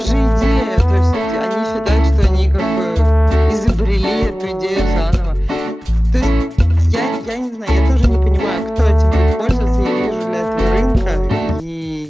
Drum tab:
HH |x-xxx-xxx-xxx-ox|x-xxx-xxx-xxx-ox|x-xxx-xxx-xxx-ox|x-xxx-xxx-xx----|
SD |----r-------r---|----r-----r-r---|----r--r--r-r---|----r-------o---|
T2 |----------------|----------------|----------------|--------------o-|
FT |----------------|----------------|----------------|---------------o|
BD |----o-------o---|----o--o----o---|----o-------o---|----o-------o---|